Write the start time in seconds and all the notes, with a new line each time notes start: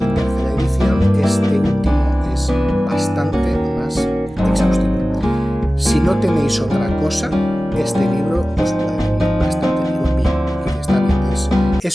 Already playing: C#2 G#2 G3 A#3 E4
0.16 C2 C3, kick, cross-stick, snare
0.37 snare
0.57 C2, cross-stick, snare
0.79 G3 A#3 E4, kick, snare
1.00 G2, kick, snare
1.22 G3 A#3 E4, snare
1.42 cross-stick, snare
1.64 C2, kick, snare
1.84 C2 C3 E3 B3 D4
2.26 C2
2.48 E3 B3 D4
2.68 G2
2.91 E3 B3 D4
3.32 C2 A#3 C#4 F#4
3.53 D#2 D#3
3.95 A#1 A#3 C#4 F#4
4.37 G#1 G#2 F#3 C4 D#4
4.59 F#3 C4 D#4
5.00 G#1
5.20 C#2 C#3 G#3 A#3 F4
5.62 C#2
5.85 G#3 A#3 F4
6.04 G#1 G#2
6.27 G#3 A#3 F4
6.68 C#2 G3 C#4 F4
6.88 D#2 D#3
7.30 D#2 G3 C#4 F4
7.72 A#1 A#2
7.94 G3 C#4 F4
8.35 D#2
8.57 G#1 G#2 F3 C4 D#4, kick, snare
8.78 snare
8.98 G#1, cross-stick, snare
9.20 F3 C4 D#4, kick, snare
9.41 D#2 D#3, kick, snare
9.62 F3 C4 D#4, cross-stick, snare
9.83 snare
10.04 C2, kick, snare
10.24 D2 D3 F3 C4 E4, kick, cross-stick, snare
10.46 snare
10.67 D2, cross-stick, snare
10.88 G3 B3 F4, kick, snare
11.09 C#2 C#3, kick, snare
11.30 snare
11.51 G3 B3 F4, cross-stick, snare
11.72 C#2, kick, snare